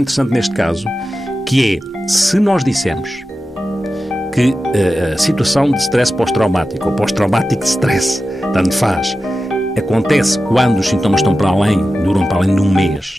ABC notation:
X:1
M:3/4
L:1/16
Q:1/4=111
K:Gphr
V:1 name="Celesta"
z8 z g z2 | z8 z g z2 | [K:Eblyd] z2 d' z6 z g z | z2 d' z6 z g z |
z2 d' z6 z g z | z2 d' z6 z g z | z2 d' z2 b z4 g z | z2 d' z2 b z4 g z |]
V:2 name="Clean electric guitar"
z2 f z d z g z f z3 | z2 f z d z g z f z3 | [K:Eblyd] z2 e z d z g z e z g z | z2 e z d z g z e z g z |
z2 e z d z g z e z g z | z2 e z d z g z e z g z | z2 e z d z g z e z g z | z2 e z d z g z e z g z |]
V:3 name="Marimba"
z F z4 z C z G z2 | z F z4 z C z G z2 | [K:Eblyd] B z E z4 z C z G z | B z E z4 z C z G z |
B z E z4 z C z G z | B z E z4 z C z G z | B z E z4 z C z G z | B z E z4 z C z G z |]
V:4 name="Marimba" clef=bass
z2 G, z8 z | z2 G, z8 z | [K:Eblyd] z2 G, z8 z | z2 G, z8 z |
z2 G, z8 z | z2 G, z8 z | z2 G, z6 z D, z | z2 G, z6 z D, z |]
V:5 name="Bassoon" clef=bass
z12 | z12 | [K:Eblyd] E,,12- | E,,12 |
C,,12- | C,,12 | E,,12- | E,,12 |]